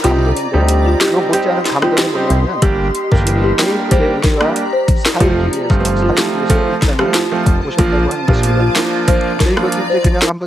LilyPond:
<<
  \new Staff \with { instrumentName = "Ambient pad" } { \time 4/4 \key g \minor \tempo 4 = 93 << { <ees'' c'''>1 | <d'' bes''>1 | <c'' a''>1 | <d'' bes''>1 | } \\ { g'1~ | g'1 | f'1~ | f'1 | } >> }
  \new Staff \with { instrumentName = "Marimba" } { \time 4/4 \key g \minor f'16 r8 g'16 r16 f'16 g'16 r16 g'16 r8 f'16 g'8. r16 | g'16 r8 bes'16 r16 g'16 bes'16 r16 c''16 r16 bes'16 r8 c''16 r16 bes'16 | f'16 r8 g'16 r16 f'16 g'16 r16 a'16 r8 g'16 f'8. r16 | f'16 r8 g'16 r16 f'16 bes'16 r16 c''16 r16 bes'16 r8 c''16 r16 bes'16 | }
  \new Staff \with { instrumentName = "Grand piano" } { \time 4/4 \key g \minor <g c' ees' g'>16 r8 <g c' ees' g'>8. <g c' ees' g'>8 <g c' ees' g'>16 r8 <g c' ees' g'>16 r16 <g c' ees' g'>16 r8 | <g bes d' g'>16 r8 <g bes d' g'>8. <g bes d' g'>8 <g bes d' g'>16 r8 <g bes d' g'>16 r4 | <f a c' f'>16 r8 <f a c' f'>8. <f a c' f'>8 <f a c' f'>16 r8 <f a c' f'>16 r16 <f a c' f'>16 r8 | <f bes d' f'>16 r8 <f bes d' f'>8. <f bes d' f'>8 <f bes d' f'>16 r8 <f bes d' f'>16 r4 | }
  \new Staff \with { instrumentName = "Analog synth bass" } { \clef bass \time 4/4 \key g \minor c,8 r16 d,8. r2 c,16 r16 | g,,8 r16 g,,8. r2 r8 | f,,8 r16 g,,8. r2 f,,16 r16 | bes,,8 r16 bes,,8. r2 r8 | }
  \new DrumStaff \with { instrumentName = "Drums" } \drummode { \time 4/4 hh8 hh8 hh8 <hc hh sn>8 hh8 <hh sn>16 ss16 <hc hh sn>8 hh8 | <hh bd>8 hh16 bd16 hh8 <hc hh sn>8 <hh bd>8 <hh bd sn>16 ss16 hh8 <hh bd>16 <hc sn>16 | <hh bd>8 hh16 bd16 hh8 <hc hh sn>8 <hh bd>8 <hh bd sn>16 ss16 <hc hh sn>8 <hh bd>8 | <hh bd>8 hh16 bd16 hh8 <hc hh sn>8 <hh bd>8 <hh bd sn>16 ss16 hh8 <hh bd>16 <hc sn>16 | }
>>